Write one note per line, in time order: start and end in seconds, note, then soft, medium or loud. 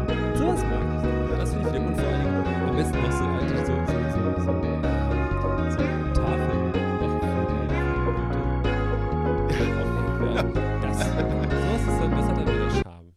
0.00 3.84 G#4 medium
0.00 2.89 D#5 medium
0.00 1.94 D#6 medium
0.08 0.31 B1 loud
0.08 0.78 B2 medium
0.08 0.35 A#3 medium
0.08 0.35 B3 medium
0.08 0.55 D#4 medium
0.08 0.35 D#4 medium
0.08 0.35 F#4 medium
0.08 0.57 G#4 loud
0.08 0.35 A#4 medium
0.08 1.96 A#5 medium
0.35 0.53 A#1 loud
0.45 0.60 A#3 medium
0.45 0.60 B3 medium
0.45 0.61 D#4 medium
0.45 0.61 F#4 medium
0.45 0.61 A#4 medium
0.56 0.78 G#1 medium
0.56 1.02 A#3 medium
0.56 1.02 D#4 medium
0.56 1.03 F#4 medium
0.69 0.93 A#3 medium
0.69 0.93 B3 medium
0.69 0.93 D#4 medium
0.69 0.93 F#4 medium
0.69 0.93 A#4 medium
0.82 1.00 D#2 medium
1.03 1.26 C#2 loud
1.03 1.21 A#3 medium
1.03 1.94 A#3 medium
1.03 1.21 B3 medium
1.03 1.21 D#4 medium
1.03 1.94 D#4 medium
1.03 1.21 F#4 medium
1.03 1.74 F#4 loud
1.03 1.21 B4 medium
1.29 1.48 B1 medium
1.29 1.51 A#3 medium
1.29 1.51 B3 medium
1.29 1.51 D#4 medium
1.29 1.51 F#4 medium
1.29 1.51 A#4 medium
1.52 1.74 D#2 medium
1.64 1.88 A#3 medium
1.64 1.88 B3 medium
1.64 1.88 D#4 medium
1.64 1.88 F#4 medium
1.64 1.88 A#4 medium
1.77 1.95 D2 medium
1.97 2.21 C#2 loud
1.97 2.68 C#3 medium
1.97 2.89 F#3 medium
1.97 2.25 B3 medium
1.97 2.44 B3 medium
1.97 2.25 C#4 medium
1.97 2.24 D#4 loud
1.97 2.25 F#4 medium
1.97 2.25 G#4 medium
1.97 2.25 B4 medium
1.97 2.92 G#5 medium
1.97 2.92 C#6 medium
2.25 2.43 F#2 medium
2.25 2.44 C#4 medium
2.35 2.50 B3 medium
2.35 2.50 C#4 medium
2.35 2.50 F#4 medium
2.35 2.51 G#4 medium
2.35 2.51 A#4 medium
2.45 2.68 F2 loud
2.45 2.90 B3 medium
2.45 2.93 F#4 loud
2.59 2.83 B3 medium
2.59 2.83 C#4 medium
2.59 2.83 F#4 medium
2.59 2.83 G#4 medium
2.59 2.83 A#4 medium
2.73 2.90 D#2 medium
2.93 3.16 C#2 loud
2.93 3.63 C#3 medium
2.93 3.40 G#3 medium
2.93 3.11 B3 medium
2.93 3.84 B3 medium
2.93 3.11 C#4 medium
2.93 3.40 F4 loud
2.93 3.11 F4 medium
2.93 3.11 G#4 medium
2.93 3.12 B4 medium
2.93 3.87 F5 medium
2.93 3.87 G#5 medium
2.93 3.87 C#6 medium
3.19 3.38 F2 medium
3.19 3.41 B3 medium
3.19 3.41 C#4 medium
3.19 3.41 F4 medium
3.19 3.41 G#4 medium
3.19 3.41 B4 medium
3.40 3.63 D#2 loud
3.40 3.85 F3 medium
3.40 3.85 G#3 medium
3.40 3.85 C#4 medium
3.53 3.78 B3 medium
3.53 3.78 C#4 medium
3.53 3.78 F4 medium
3.53 3.78 G#4 medium
3.53 3.78 B4 medium
3.67 3.85 E2 medium
3.87 4.11 D#2 loud
3.87 4.58 D#3 medium
3.87 4.79 F#3 medium
3.87 4.79 A#3 medium
3.87 4.14 C#4 medium
3.87 4.15 D#4 medium
3.87 4.58 D#4 medium
3.87 4.15 F#4 medium
3.87 4.15 A#4 medium
3.87 5.76 C#5 medium
3.87 4.15 C#5 medium
3.87 7.64 D#5 medium
3.87 5.76 A#5 medium
3.87 7.64 D#6 medium
4.15 4.33 F#2 medium
4.24 4.40 C#4 medium
4.24 4.40 D#4 medium
4.24 4.40 F#4 medium
4.24 4.40 A#4 medium
4.24 4.40 D#5 medium
4.36 4.58 F2 medium
4.47 4.72 C#4 medium
4.47 4.72 D#4 medium
4.47 4.73 F#4 medium
4.47 4.73 A#4 medium
4.47 4.73 C#5 loud
4.63 4.80 D#2 medium
4.82 5.24 C#2 medium
4.82 5.09 A#3 medium
4.82 5.00 C#4 medium
4.82 5.09 C#4 medium
4.82 5.01 D#4 medium
4.82 5.01 F#4 medium
4.82 5.11 F#4 medium
4.82 5.01 A#4 medium
4.82 5.01 D#5 medium
5.09 5.75 A#3 medium
5.09 5.31 C#4 medium
5.09 5.75 C#4 medium
5.09 5.31 D#4 medium
5.09 5.57 F4 medium
5.09 5.31 F#4 medium
5.09 5.31 A#4 medium
5.09 5.31 C#5 medium
5.31 5.53 F#1 loud
5.43 5.68 C#4 medium
5.43 5.68 D#4 medium
5.43 5.68 F#4 medium
5.43 5.68 A#4 medium
5.43 5.68 C#5 medium
5.58 5.76 E2 medium
5.58 5.78 D#4 medium
5.77 6.01 D#2 loud
5.77 6.48 D#3 medium
5.77 6.70 F#3 medium
5.77 6.05 C4 medium
5.77 6.25 C4 medium
5.77 6.05 D#4 medium
5.77 6.27 D#4 loud
5.77 6.05 F#4 medium
5.77 6.05 G#4 medium
5.77 7.66 C5 medium
5.77 6.05 C5 medium
5.77 9.55 G#5 medium
6.06 6.23 C#2 medium
6.15 6.30 C4 medium
6.15 6.30 D#4 medium
6.15 6.30 F#4 medium
6.15 6.31 G#4 medium
6.15 6.31 C5 medium
6.27 6.49 D#2 medium
6.27 6.73 C4 medium
6.27 6.73 F#4 loud
6.38 6.63 C4 medium
6.38 6.63 D#4 medium
6.38 6.63 F#4 medium
6.38 6.63 G#4 medium
6.38 6.63 C5 medium
6.53 6.71 F2 medium
6.73 6.96 F#2 medium
6.73 6.91 C4 medium
6.73 7.21 C4 medium
6.73 6.91 D#4 medium
6.73 6.91 F#4 medium
6.73 7.22 G#4 loud
6.73 6.92 G#4 medium
6.73 6.92 A#4 medium
6.99 7.18 D#2 medium
6.99 7.21 C4 medium
6.99 7.21 D#4 medium
6.99 7.22 F#4 medium
6.99 7.22 G#4 medium
6.99 7.22 C5 medium
7.22 7.44 F2 medium
7.22 7.66 F#3 medium
7.22 7.66 C4 medium
7.22 7.68 D#4 medium
7.34 7.58 C4 medium
7.34 7.58 D#4 medium
7.34 7.59 F#4 medium
7.34 7.59 G#4 medium
7.34 7.59 C5 medium
7.48 7.66 D2 medium
7.69 7.92 C#2 loud
7.69 8.39 C#3 medium
7.69 8.60 G#3 medium
7.69 7.95 B3 medium
7.69 8.60 B3 medium
7.69 7.95 C#4 medium
7.69 8.39 F4 medium
7.69 7.96 F4 medium
7.69 7.96 G#4 medium
7.69 9.58 B4 medium
7.69 7.96 B4 medium
7.69 10.52 F5 medium
7.69 10.52 C#6 medium
7.96 8.14 B1 medium
8.05 8.21 B3 medium
8.05 8.21 C#4 medium
8.05 8.21 F4 medium
8.05 8.21 G#4 medium
8.05 8.21 A#4 medium
8.17 8.39 A#1 medium
8.30 8.54 B3 medium
8.30 8.54 C#4 medium
8.30 8.54 F4 medium
8.30 8.54 G#4 medium
8.30 8.54 B4 loud
8.44 8.61 B1 medium
8.64 9.05 G#1 loud
8.64 8.82 B3 medium
8.64 9.56 B3 medium
8.64 8.82 C#4 medium
8.64 8.82 F4 medium
8.64 9.56 F4 medium
8.64 9.60 G#4 loud
8.64 8.82 G#4 medium
8.64 8.82 B4 loud
8.90 9.12 B3 medium
8.90 9.12 C#4 medium
8.90 9.12 F4 medium
8.90 9.12 G#4 medium
8.90 9.12 A#4 medium
9.12 9.34 D#2 loud
9.25 9.49 B3 medium
9.25 9.49 C#4 medium
9.25 9.49 F4 medium
9.25 9.49 G#4 medium
9.25 9.50 B4 loud
9.38 9.56 G1 medium
9.59 9.82 F#1 medium
9.59 9.86 A#3 medium
9.59 10.51 A#3 medium
9.59 9.86 C#4 medium
9.59 10.51 C#4 medium
9.59 9.86 F4 medium
9.59 10.56 F4 loud
9.59 9.86 F#4 medium
9.59 10.54 A#4 medium
9.59 9.87 A#4 medium
9.86 10.04 A#1 medium
9.96 10.11 A#3 medium
9.96 10.12 C#4 medium
9.96 10.12 F4 medium
9.96 10.12 F#4 medium
9.96 10.12 A#4 medium
10.07 10.48 A#1 medium
10.20 10.44 A#3 medium
10.20 10.44 C#4 medium
10.20 10.44 F4 medium
10.20 10.45 F#4 medium
10.20 10.45 A#4 medium
10.55 10.82 G#1 loud
10.55 11.25 G#2 medium
10.55 10.73 G#3 medium
10.55 10.73 C4 medium
10.55 11.02 C4 medium
10.55 10.73 D#4 medium
10.55 11.02 D#4 medium
10.55 10.73 F#4 medium
10.55 11.26 F#4 loud
10.55 10.73 G#4 medium
10.55 11.50 G#4 medium
10.55 11.50 D#5 medium
10.55 11.50 C6 medium
10.81 11.00 F#1 medium
10.81 11.03 G#3 medium
10.81 11.03 C4 medium
10.81 11.03 D#4 medium
10.81 11.03 F#4 medium
10.81 11.04 G#4 medium
11.03 11.25 A#1 medium
11.03 11.48 F#3 medium
11.03 11.48 C4 medium
11.03 11.47 D#4 medium
11.16 11.40 G#3 medium
11.16 11.40 C4 medium
11.16 11.40 D#4 medium
11.16 11.40 F#4 medium
11.16 11.40 A#4 medium
11.29 11.47 D2 medium
11.50 11.73 C#2 loud
11.50 12.21 C#3 medium
11.50 11.77 G#3 medium
11.50 12.82 G#3 medium
11.50 12.42 G#3 medium
11.50 12.42 A#3 medium
11.50 11.77 A#3 medium
11.50 11.77 C#4 medium
11.50 12.20 F4 loud
11.50 11.77 F4 medium
11.50 11.78 G#4 medium
11.50 12.82 F5 medium
11.50 12.82 A#5 medium
11.50 12.82 C#6 medium
11.77 11.95 G#1 medium
11.87 12.02 G#3 medium
11.87 12.03 A#3 medium
11.87 12.03 C#4 medium
11.87 12.03 F4 medium
11.87 12.03 G#4 medium
11.99 12.39 A#1 medium
12.11 12.35 G#3 medium
12.11 12.35 A#3 medium
12.11 12.36 C#4 medium
12.11 12.36 F4 medium
12.11 12.36 G#4 loud
12.46 12.69 G#1 loud
12.46 12.63 G#3 medium
12.46 12.63 A#3 medium
12.46 12.64 C#4 medium
12.46 12.82 F4 medium
12.46 12.64 F4 medium
12.46 12.73 G#4 loud
12.46 12.64 A#4 loud
12.72 12.82 C2 medium
12.72 12.82 G#3 medium
12.72 12.82 A#3 medium
12.72 12.82 C#4 medium
12.72 12.82 F4 medium
12.72 12.82 G4 medium
12.72 12.82 G4 loud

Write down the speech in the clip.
Sowas mag ich dann. Ja, das finde ich wieder. Und vor allen Dingen am besten noch so alte, so, so, so, so, ähm, so Tafeln noch für die, für die Punkte, die Ja. dann aufgehängt werden. Das, sowas ist dann, das hat dann wieder Charme.